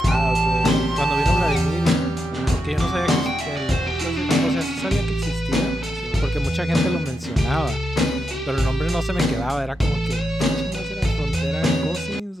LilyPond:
<<
  \new Staff \with { instrumentName = "Lead electric guitar" } { \time 4/4 \key a \mixolydian \tempo 4 = 98 a''4 c'''8 a''4 r4. | r8 d'''8 c'''16 g''16 e''16 d''16 c''16 g'16 e'16 d'16 c'8 cis'8 | g'8 b'4 a'8 b'4. r8 | g'8 a'8 b'8 g'4. r4 |
a'8 cis''4 b'8 a'8 cis''4 b'8 | }
  \new Staff \with { instrumentName = "Horn section" } { \time 4/4 \key a \mixolydian <g b cis' g'>1 | <fis gis e' fis'>1 | r1 | r1 |
r1 | }
  \new Staff \with { instrumentName = "Clean electric guitar" } { \time 4/4 \key a \mixolydian r4 <a, g b cis'>8 r4. <a, g b cis'>8 r8 | r4 <e gis d' fis'>8 r4. <e gis d' fis'>8 r8 | r4 <a, g b cis'>8 r4. <a, g b cis'>8 r8 | r4 <a, g b cis'>8 r4. <a, g b cis'>8 r8 |
r4 <a, g b cis'>8 r4. <a, g b cis'>8 r8 | }
  \new Staff \with { instrumentName = "Fingered electric bass" } { \clef bass \time 4/4 \key a \mixolydian a,,2 a,,8 e,4. | e,,2 e,,2 | a,,2 a,,8 e,4. | cis,2 a,,2 |
a,,2 a,,8 e,4. | }
  \new DrumStaff \with { instrumentName = "Drums" } \drummode { \time 4/4 <hh bd>8 hh8 <hh sn tamb>8 hh8 <hh bd>8 hh8 <hh sn tamb>8 hh16 sn16 | <hh bd>8 <hh bd sn>8 <hh sn tamb>8 hh8 <hh bd>8 hh8 <hh sn tamb>8 hh16 sn16 | <hh bd>8 hh8 <hh sn tamb>8 hh8 <hh bd>8 hh8 <hh sn tamb>8 hh16 sn16 | <hh bd>8 hh8 <hh sn tamb>8 hh8 <hh bd>8 hh8 <hh sn tamb>8 hh8 |
<hh bd>8 hh8 <hh sn tamb>8 hh8 <hh bd>8 hh8 <hh sn tamb>8 hh16 sn16 | }
>>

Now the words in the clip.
Ah, ok, ok. No Cuando vino. Vladimir. Ajá. Porque yo no sabía que el podcast... O sea, sí sabía que existía. Sí. Porque mucha gente lo mencionaba. Pero el nombre no se me quedaba. Era como que... ¿Qué chingados era? ¿Frontera Cousins?